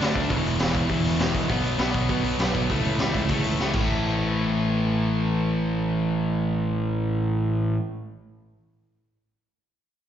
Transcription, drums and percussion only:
0.01 snare, open hi-hat
0.15 kick, open hi-hat
0.30 kick, open hi-hat
0.46 open hi-hat
0.59 snare, open hi-hat
0.75 kick, open hi-hat
0.90 kick, open hi-hat
1.04 open hi-hat
1.19 snare, open hi-hat
1.35 kick, open hi-hat
1.49 kick, open hi-hat
1.64 open hi-hat
1.78 snare, open hi-hat
1.94 kick, open hi-hat
2.09 kick, open hi-hat
2.24 open hi-hat
2.39 snare, open hi-hat
2.55 kick, open hi-hat
2.70 kick, open hi-hat
2.84 open hi-hat
2.99 snare, open hi-hat
3.14 kick, open hi-hat
3.28 kick, open hi-hat
3.44 open hi-hat
3.60 snare
3.73 kick, crash

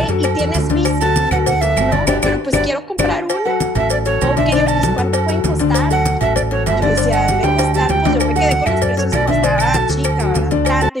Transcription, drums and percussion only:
0.08 cowbell, maracas
0.23 cowbell, high conga, low agogo, claves, maracas
0.39 high conga, low agogo, maracas
0.54 cowbell, high conga, low timbale, maracas
0.69 cowbell, high conga, maracas
0.85 cowbell, high conga, low agogo, claves, maracas
1.00 high conga, low agogo, maracas
1.16 cowbell, high conga, low timbale, maracas
1.31 cowbell, high conga, low conga, low agogo, claves, maracas
1.46 cowbell, high conga, low conga, maracas
1.62 cowbell, high conga, maracas
1.77 cowbell, high conga, low timbale, low agogo, claves, maracas
1.92 cowbell, high conga, low agogo, maracas
2.07 cowbell, high conga, high timbale, claves, maracas
2.22 cowbell, high conga, high timbale, claves, maracas
2.53 cowbell, high conga, high timbale, claves, maracas
2.99 cowbell, high conga, high timbale, claves, maracas
3.30 cowbell, high conga, low agogo, maracas
3.45 high conga, low agogo
3.60 cowbell, high conga, low timbale, maracas
3.75 cowbell, high conga, low conga, low agogo, maracas
3.90 cowbell, high conga, maracas
4.05 cowbell, high conga, maracas
4.21 cowbell, high conga, low timbale, low agogo, maracas
4.37 cowbell, high conga, low agogo, maracas
4.52 cowbell, high conga, maracas
4.68 high conga, low agogo, maracas
4.83 cowbell, high conga, low timbale, low agogo, maracas
4.98 cowbell, maracas
5.13 cowbell, high conga, low agogo, maracas
5.28 high conga, low agogo, maracas
5.44 cowbell, high conga, low timbale, maracas
5.59 cowbell, high conga, maracas
5.74 cowbell, low agogo, maracas
5.90 high conga, low agogo, maracas
6.05 cowbell, high conga, low timbale, maracas
6.21 cowbell, high conga, low conga, low agogo, maracas
6.36 cowbell, high conga, low conga, maracas
6.51 cowbell, high conga
6.66 cowbell, high conga, low timbale, low agogo, maracas
6.82 cowbell, high conga, low agogo, maracas
6.97 cowbell, high conga, maracas
7.13 high conga, low agogo, maracas
7.28 cowbell, high conga, low timbale, low agogo, maracas
7.43 cowbell, high timbale, maracas
7.58 cowbell, high conga, high timbale, low agogo, maracas
7.74 high conga, low timbale, low agogo, maracas
7.89 cowbell, high conga, low timbale, maracas
8.05 cowbell, high conga, low timbale, maracas
8.20 cowbell, low agogo, claves, maracas
8.36 high conga, low agogo, maracas
8.51 cowbell, high conga, low timbale, maracas
8.66 cowbell, high conga, low conga, low agogo, claves, maracas
8.82 cowbell, high conga, low conga, maracas
8.97 cowbell, high conga
9.12 cowbell, high conga, low timbale, low agogo, claves, maracas
9.28 cowbell, high conga, low agogo, maracas
9.44 cowbell, high conga, maracas
9.58 high conga, low agogo, claves, maracas
9.74 cowbell, high conga, low timbale, low agogo, maracas
9.90 cowbell, maracas
10.04 cowbell, high conga, low agogo, claves, maracas
10.20 high conga, low agogo, maracas
10.34 cowbell, high conga, low timbale, maracas
10.51 cowbell, high conga, maracas
10.65 cowbell, high conga, low agogo, claves, maracas
10.80 high conga, low agogo, maracas

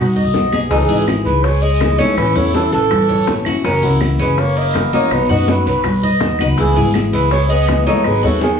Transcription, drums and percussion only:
0.16 high bongo, high conga, low conga
0.34 high bongo, low bongo, high conga, short guiro, maracas
0.52 high bongo, high conga, short guiro, claves, maracas
0.71 high bongo, long guiro, maracas
0.90 high conga, maracas
1.07 high bongo, high conga, short guiro, claves, maracas
1.25 high conga, short guiro, maracas
1.44 high bongo, high conga, long guiro, maracas
1.63 high conga, maracas
1.80 high bongo, low bongo, high conga, short guiro, claves, maracas
1.99 high conga, short guiro, maracas
2.17 high bongo, high conga, long guiro, claves, maracas
2.35 high bongo, high conga, maracas
2.54 high bongo, high conga, short guiro, maracas
2.72 high bongo, high conga, short guiro, maracas
2.91 high bongo, high conga, low conga, long guiro, claves, maracas
3.09 high bongo, high conga, low conga, maracas
3.27 high bongo, low bongo, high conga, short guiro, maracas
3.45 high conga, short guiro, claves, maracas
3.65 high bongo, high conga, long guiro, maracas
3.83 high conga, maracas
4.01 high bongo, high conga, short guiro, claves, maracas
4.19 high conga, short guiro, maracas
4.38 high bongo, high conga, long guiro, maracas
4.56 high conga, maracas
4.74 high bongo, low bongo, high conga, short guiro, claves, maracas
4.93 high conga, short guiro, maracas
5.11 high bongo, high conga, long guiro, claves, maracas
5.30 high bongo, high conga, maracas
5.48 high bongo, high conga, short guiro, maracas
5.66 high bongo, high conga, short guiro, maracas
5.84 high bongo, high conga, low conga, long guiro, claves, maracas
6.03 high bongo, high conga, low conga, maracas
6.21 high bongo, low bongo, high conga, short guiro, maracas
6.39 high conga, short guiro, claves, maracas
6.57 high bongo, long guiro, maracas
6.76 high conga, maracas
6.94 high bongo, high conga, short guiro, claves, maracas
7.13 high conga, short guiro, maracas
7.31 high bongo, high conga, long guiro, maracas
7.50 high conga, maracas
7.67 high bongo, low bongo, high conga, short guiro, claves, maracas
7.86 high conga, short guiro, maracas
8.04 high bongo, high conga, long guiro, claves, maracas
8.23 high bongo, high conga, maracas
8.41 high bongo, high conga, short guiro, maracas

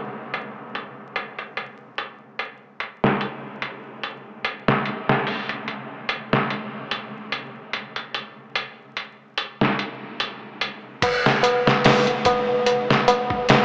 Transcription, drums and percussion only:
0.34 closed hi-hat
0.75 closed hi-hat
1.16 closed hi-hat
1.39 closed hi-hat
1.57 closed hi-hat
1.98 closed hi-hat
2.39 closed hi-hat
2.80 closed hi-hat
3.04 snare
3.21 closed hi-hat
3.62 closed hi-hat
4.03 closed hi-hat
4.44 closed hi-hat
4.68 snare
4.86 closed hi-hat
5.09 snare
5.27 open hi-hat
5.49 closed hi-hat
5.68 closed hi-hat
6.09 closed hi-hat
6.33 snare
6.50 closed hi-hat
6.91 closed hi-hat
7.32 closed hi-hat
7.73 closed hi-hat
7.96 closed hi-hat
8.14 closed hi-hat
8.55 closed hi-hat
8.97 closed hi-hat
9.38 closed hi-hat
9.61 snare
9.79 closed hi-hat
10.20 closed hi-hat
10.61 closed hi-hat
11.02 kick, closed hi-hat, crash, tabla na
11.26 snare
11.43 closed hi-hat, tabla na
11.66 snare, tabla na
11.84 snare, open hi-hat, tabla na
12.07 closed hi-hat
12.25 kick, closed hi-hat, tabla na
12.49 tabla na
12.66 closed hi-hat, tabla na
12.90 snare
13.08 closed hi-hat, tabla na
13.30 kick, tabla na
13.49 snare, closed hi-hat, tabla na

